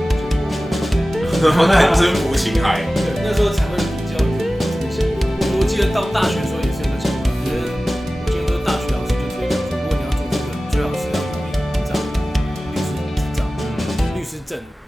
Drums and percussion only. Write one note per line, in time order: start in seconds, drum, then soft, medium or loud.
0.10 kick loud
0.10 ride medium
0.31 kick loud
0.31 ride medium
0.51 snare medium
0.72 snare loud
0.82 snare loud
0.92 kick loud
0.92 ride medium
1.13 ride medium
1.33 snare loud
1.33 ride medium
1.53 ride medium
1.73 kick medium
1.73 ride medium
1.94 kick loud
1.94 ride medium
2.14 snare loud
2.14 ride medium
2.34 kick medium
2.34 ride medium
2.55 kick loud
2.55 ride medium
2.75 ride medium
2.96 snare loud
2.96 ride medium
3.16 ride medium
3.37 kick loud
3.37 ride medium
3.57 kick loud
3.57 ride medium
3.78 snare loud
3.78 ride medium
3.98 ride medium
4.19 kick loud
4.19 ride medium
4.40 ride medium
4.60 snare medium
4.60 ride medium
4.81 ride medium
5.01 kick medium
5.01 ride medium
5.21 kick loud
5.21 ride medium
5.41 snare loud
5.41 ride medium
5.61 kick loud
5.61 ride medium
5.82 kick loud
5.82 ride medium
6.03 ride medium
6.22 snare loud
6.22 ride medium
6.43 ride medium
6.63 kick medium
6.63 ride medium
6.83 kick loud
6.83 ride medium
7.05 snare loud
7.05 ride medium
7.25 kick loud
7.25 open hi-hat medium
7.25 ride medium
7.46 hi-hat pedal medium
7.46 ride medium
7.66 ride medium
7.87 snare medium
7.87 ride medium
8.07 ride medium
8.27 kick medium
8.27 ride medium
8.48 kick loud
8.48 ride medium
8.68 snare loud
8.68 ride medium
8.88 kick medium
8.88 ride medium
9.09 kick loud
9.09 ride medium
9.30 ride medium
9.50 snare loud
9.50 ride medium
9.71 ride medium
9.91 kick medium
9.91 ride medium
10.12 kick loud
10.12 ride medium
10.32 snare loud
10.32 ride medium
10.53 ride medium
10.73 kick loud
10.73 ride medium
10.94 ride medium
11.14 snare loud
11.14 ride medium
11.33 ride medium
11.54 kick medium
11.54 ride medium
11.74 kick loud
11.74 ride medium
11.94 snare loud
11.94 ride medium
12.14 kick loud
12.14 ride medium
12.34 kick loud
12.34 ride medium
12.56 ride medium
12.76 snare medium
12.76 ride medium
12.97 ride medium
13.17 kick medium
13.17 ride medium
13.37 kick loud
13.37 ride medium
13.58 snare medium
13.78 snare medium
13.88 snare medium
13.98 kick loud
13.98 crash medium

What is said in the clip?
杰比马怪的时候， 征服情海。对，那时候才会比较有这个想法。可是我记得到大学的时候也是有这个想法，因为我记得说大学老师就直接讲说，如果你要做这个，最好是要有一张律师执照，嗯，律师证，